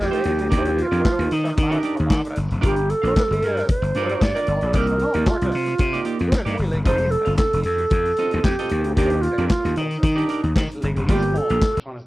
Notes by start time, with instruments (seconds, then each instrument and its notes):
0.00 alto flute G4, clap
0.11 clean electric guitar A3 D#4 F4 C5, closed hi-hat
0.23 slap bass D#2, muted clean electric guitar stroke, closed hi-hat
0.37 slap bass D2, muted clean electric guitar stroke, closed hi-hat
0.50 slap bass D#2, clean electric guitar D4 G4 A#4 D5, kick, closed hi-hat
0.55 alto flute G4
0.65 muted clean electric guitar stroke, closed hi-hat
0.76 muted clean electric guitar stroke, closed hi-hat
0.82 alto flute F4
0.91 slap bass F2, clean electric guitar D4 G4 A#4 D5, closed hi-hat
1.03 muted clean electric guitar stroke, kick, snare, clap
1.18 slap bass D#2, muted clean electric guitar stroke, closed hi-hat
1.31 slap bass D#3, alto flute D#4, closed hi-hat
1.43 muted clean electric guitar stroke, snare, closed hi-hat
1.57 slap bass D#3, muted clean electric guitar stroke, kick, closed hi-hat
1.70 clean electric guitar D4 G4 A#4 D5, closed hi-hat
1.83 clean electric guitar D4 G4 A#4 D5, closed hi-hat
1.96 slap bass D#2, muted clean electric guitar stroke, closed hi-hat
2.09 slap bass D#3, muted clean electric guitar stroke, kick, snare, clap
2.21 muted clean electric guitar stroke, closed hi-hat
2.36 slap bass G1, closed hi-hat
2.49 slap bass F1, muted clean electric guitar stroke, closed hi-hat
2.61 slap bass G1, clean electric guitar D4 F4 A#4 D5, alto flute G4, kick, closed hi-hat
2.76 muted clean electric guitar stroke, closed hi-hat
2.89 alto flute A4, muted clean electric guitar stroke, closed hi-hat
3.02 slap bass A#1, clean electric guitar D4 F4 A#4 F5, closed hi-hat
3.15 muted clean electric guitar stroke, kick, snare, clap
3.28 slap bass G1, muted clean electric guitar stroke, closed hi-hat
3.42 slap bass G2, alto flute A#4, closed hi-hat
3.56 muted clean electric guitar stroke, snare, closed hi-hat
3.69 alto flute C5, muted clean electric guitar stroke, kick, closed hi-hat
3.82 slap bass G1, muted clean electric guitar stroke, closed hi-hat
3.94 slap bass G2, clean electric guitar D4 F4 A#4 D5, closed hi-hat
4.09 clean electric guitar D4 F4 A#4 D5, closed hi-hat
4.21 slap bass G2, alto flute D5, kick, snare, clap
4.35 clean electric guitar D4 F4 A#4 D5, closed hi-hat
4.47 slap bass G1, muted clean electric guitar stroke, closed hi-hat
4.61 slap bass A#1, muted clean electric guitar stroke, closed hi-hat
4.73 slap bass C2, clean electric guitar A#3 D#4 G4 D5, alto flute A#4, kick, closed hi-hat
4.87 muted clean electric guitar stroke, closed hi-hat
4.99 muted clean electric guitar stroke, closed hi-hat
5.14 slap bass D#2, clean electric guitar A#3 D#4 G4 D5, closed hi-hat
5.26 alto flute F4, kick, snare, clap
5.41 slap bass C2, muted clean electric guitar stroke, closed hi-hat
5.52 slap bass C3, open hi-hat
5.66 muted clean electric guitar stroke, snare, closed hi-hat
5.78 slap bass C3, muted clean electric guitar stroke, kick, closed hi-hat
5.93 clean electric guitar A#3 D#4 G4 D5, closed hi-hat
6.05 clean electric guitar A#3 D#4 G4 D5, closed hi-hat
6.19 slap bass F2, muted clean electric guitar stroke, closed hi-hat
6.31 muted clean electric guitar stroke, kick, snare, clap
6.45 slap bass G2, clean electric guitar A#3 D#4 G4 D5, closed hi-hat
6.57 slap bass G1, muted clean electric guitar stroke, open hi-hat
6.73 slap bass G1, muted clean electric guitar stroke, closed hi-hat
6.85 slap bass F1, clean electric guitar C4 F4 A4 D#5, alto flute C5, kick, closed hi-hat
6.98 muted clean electric guitar stroke, closed hi-hat
7.11 alto flute A4, muted clean electric guitar stroke, closed hi-hat
7.25 slap bass G1, clean electric guitar C4 F4 A4 F5, closed hi-hat
7.37 alto flute A4, muted clean electric guitar stroke, kick, snare, clap
7.51 slap bass F1, muted clean electric guitar stroke, closed hi-hat
7.63 slap bass F2, alto flute A4, closed hi-hat
7.78 muted clean electric guitar stroke, closed hi-hat
7.90 slap bass F2, muted clean electric guitar stroke, kick, closed hi-hat
8.05 muted clean electric guitar stroke, closed hi-hat
8.17 clean electric guitar C4 F4 A4 D#5, closed hi-hat
8.31 slap bass D#2, clean electric guitar C4 F4 A4 D#5, closed hi-hat
8.44 slap bass F2, alto flute G4, kick, snare, clap
8.59 clean electric guitar C4 F4 A4 D#5, closed hi-hat
8.69 slap bass D#2, muted clean electric guitar stroke, closed hi-hat
8.84 slap bass D2, muted clean electric guitar stroke, closed hi-hat
8.95 slap bass D#2, clean electric guitar D4 G4 A#4 D5, alto flute G4, kick, closed hi-hat
9.10 muted clean electric guitar stroke, closed hi-hat
9.22 alto flute F4, muted clean electric guitar stroke, closed hi-hat
9.38 slap bass F2, clean electric guitar D4 G4 A#4 D5, closed hi-hat
9.49 alto flute F4, kick, snare, clap
9.64 slap bass D#2, muted clean electric guitar stroke, closed hi-hat
9.76 slap bass D#3, alto flute D#4, closed hi-hat
9.90 muted clean electric guitar stroke, closed hi-hat
10.03 slap bass D#3, muted clean electric guitar stroke, kick, closed hi-hat
10.16 clean electric guitar D4 G4 A#4 D5, closed hi-hat
10.29 clean electric guitar D4 G4 A#4 D5, closed hi-hat
10.42 slap bass D#2, muted clean electric guitar stroke, closed hi-hat
10.55 slap bass D#3, muted clean electric guitar stroke, kick, snare, clap
10.69 muted clean electric guitar stroke, closed hi-hat
10.82 slap bass G1, closed hi-hat
10.96 slap bass F1, muted clean electric guitar stroke, closed hi-hat
11.09 slap bass G1, clean electric guitar A#3 F4 G4 D5, alto flute G4, kick, closed hi-hat
11.22 muted clean electric guitar stroke, closed hi-hat
11.35 alto flute A4, muted clean electric guitar stroke, closed hi-hat
11.49 slap bass A#1, clean electric guitar A#3 F4 G4 F5, closed hi-hat
11.62 muted clean electric guitar stroke, kick, snare, clap
11.75 muted clean electric guitar stroke